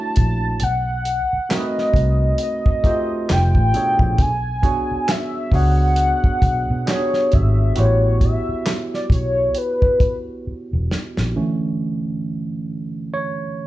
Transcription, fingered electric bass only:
0, 0, Header, 1, 3, 480
1, 0, Start_track
1, 0, Tempo, 895522
1, 323, Time_signature, 4, 2, 24, 8
1, 7323, End_track
2, 0, Start_track
2, 0, Title_t, "Fingered electric bass"
2, 0, Program_c, 0, 33
2, 96, Note_on_c, 0, 34, 82
2, 289, Note_off_c, 0, 34, 0
2, 331, Note_on_c, 0, 35, 98
2, 641, Note_off_c, 0, 35, 0
2, 1042, Note_on_c, 0, 36, 86
2, 1241, Note_off_c, 0, 36, 0
2, 1774, Note_on_c, 0, 29, 88
2, 1885, Note_off_c, 0, 29, 0
2, 1907, Note_on_c, 0, 33, 87
2, 1987, Note_off_c, 0, 33, 0
2, 2146, Note_on_c, 0, 34, 85
2, 2227, Note_off_c, 0, 34, 0
2, 2248, Note_on_c, 0, 35, 104
2, 2559, Note_off_c, 0, 35, 0
2, 2964, Note_on_c, 0, 37, 81
2, 3277, Note_off_c, 0, 37, 0
2, 3446, Note_on_c, 0, 35, 86
2, 3561, Note_off_c, 0, 35, 0
2, 3593, Note_on_c, 0, 47, 80
2, 3671, Note_off_c, 0, 47, 0
2, 3936, Note_on_c, 0, 32, 84
2, 4129, Note_off_c, 0, 32, 0
2, 4171, Note_on_c, 0, 33, 88
2, 4481, Note_off_c, 0, 33, 0
2, 4883, Note_on_c, 0, 35, 77
2, 5081, Note_off_c, 0, 35, 0
2, 5752, Note_on_c, 0, 28, 90
2, 5830, Note_off_c, 0, 28, 0
2, 5994, Note_on_c, 0, 34, 82
2, 6072, Note_off_c, 0, 34, 0
2, 7323, End_track
3, 0, Start_track
3, 0, Title_t, "Muted fingered electric bass strokes"
3, 713, Note_on_c, 9, 29, 37
3, 766, Note_off_c, 9, 29, 0
3, 2633, Note_on_c, 9, 29, 40
3, 2687, Note_off_c, 9, 29, 0
3, 4550, Note_on_c, 9, 29, 41
3, 4603, Note_off_c, 9, 29, 0
3, 5612, Note_on_c, 9, 29, 44
3, 5666, Note_off_c, 9, 29, 0
3, 7323, End_track
0, 0, End_of_file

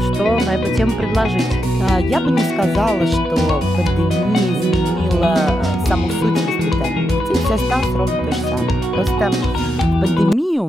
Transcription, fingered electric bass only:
0, 0, Header, 1, 2, 480
1, 0, Start_track
1, 0, Key_signature, 5, "major"
1, 0, Tempo, 495458
1, 1831, Time_signature, 4, 2, 24, 8
1, 10005, End_track
2, 0, Start_track
2, 0, Title_t, "Fingered electric bass"
2, 0, Program_c, 0, 33
2, 0, Note_on_c, 0, 35, 86
2, 130, Note_off_c, 0, 35, 0
2, 270, Note_on_c, 0, 39, 72
2, 627, Note_on_c, 0, 47, 93
2, 641, Note_off_c, 0, 39, 0
2, 814, Note_off_c, 0, 47, 0
2, 979, Note_on_c, 0, 32, 89
2, 1169, Note_off_c, 0, 32, 0
2, 1222, Note_on_c, 0, 47, 89
2, 1504, Note_off_c, 0, 47, 0
2, 1585, Note_on_c, 0, 35, 78
2, 1773, Note_off_c, 0, 35, 0
2, 1830, Note_on_c, 0, 40, 81
2, 2016, Note_off_c, 0, 40, 0
2, 2187, Note_on_c, 0, 52, 83
2, 2374, Note_off_c, 0, 52, 0
2, 2545, Note_on_c, 0, 52, 84
2, 2733, Note_off_c, 0, 52, 0
2, 2907, Note_on_c, 0, 52, 78
2, 3094, Note_off_c, 0, 52, 0
2, 3269, Note_on_c, 0, 40, 94
2, 3363, Note_off_c, 0, 40, 0
2, 3507, Note_on_c, 0, 42, 92
2, 3973, Note_off_c, 0, 42, 0
2, 4114, Note_on_c, 0, 47, 78
2, 4473, Note_off_c, 0, 47, 0
2, 4473, Note_on_c, 0, 54, 92
2, 4658, Note_off_c, 0, 54, 0
2, 4834, Note_on_c, 0, 40, 89
2, 5019, Note_off_c, 0, 40, 0
2, 5071, Note_on_c, 0, 54, 85
2, 5349, Note_off_c, 0, 54, 0
2, 5433, Note_on_c, 0, 42, 77
2, 5618, Note_off_c, 0, 42, 0
2, 5676, Note_on_c, 0, 40, 87
2, 5860, Note_off_c, 0, 40, 0
2, 6021, Note_on_c, 0, 52, 87
2, 6210, Note_off_c, 0, 52, 0
2, 6383, Note_on_c, 0, 52, 85
2, 6571, Note_off_c, 0, 52, 0
2, 6741, Note_on_c, 0, 52, 80
2, 6931, Note_off_c, 0, 52, 0
2, 7104, Note_on_c, 0, 40, 91
2, 7200, Note_off_c, 0, 40, 0
2, 7343, Note_on_c, 0, 35, 95
2, 7810, Note_off_c, 0, 35, 0
2, 7949, Note_on_c, 0, 39, 82
2, 8308, Note_on_c, 0, 47, 88
2, 8322, Note_off_c, 0, 39, 0
2, 8494, Note_off_c, 0, 47, 0
2, 8671, Note_on_c, 0, 32, 91
2, 8856, Note_off_c, 0, 32, 0
2, 8907, Note_on_c, 0, 47, 80
2, 9186, Note_off_c, 0, 47, 0
2, 9261, Note_on_c, 0, 39, 81
2, 9450, Note_off_c, 0, 39, 0
2, 9511, Note_on_c, 0, 40, 90
2, 9696, Note_off_c, 0, 40, 0
2, 9862, Note_on_c, 0, 52, 88
2, 10005, Note_off_c, 0, 52, 0
2, 10005, End_track
0, 0, End_of_file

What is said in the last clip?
что на эту тему предложить. А, я бы не сказала, что пандемия изменила э, саму суть воспитания детей. Все осталось ровно то же самое. Просто пандемию